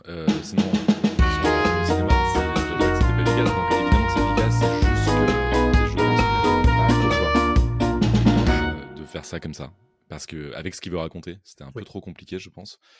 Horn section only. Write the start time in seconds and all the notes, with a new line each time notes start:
1.20 D#4 F#4
1.44 F4 G#4
2.09 F#4 A#4
2.36 D#4 F#4
3.02 D4 F4
3.48 F4 A#4
4.84 D#4 F#4
5.08 F4 G#4
5.74 D#4 G#4
5.99 F#4 A#4
6.66 F4 A#4
6.90 A#4 D5
7.11 A#4 D5
8.48 F#5